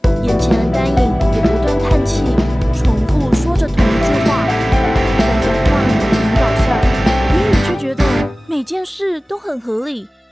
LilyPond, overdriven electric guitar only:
\new Staff \with { instrumentName = "Overdriven electric guitar" } { \time 4/4 \key e \minor \tempo 4 = 128 r1 | r1 | <g, e a c' e' g'>8. <a c' e' g'>8. <a c' e' g'>4 <a c' e' g'>8 <a c' e' g'>4 | <g, e a c' e' g'>8. <a c' e' g'>8. <a c' e' g'>4 <a c' e' g'>8 <a c' e' g'>4 |
<g, d g b d' g'>16 r8. <g, d g b d' g'>8 r2 r8 | }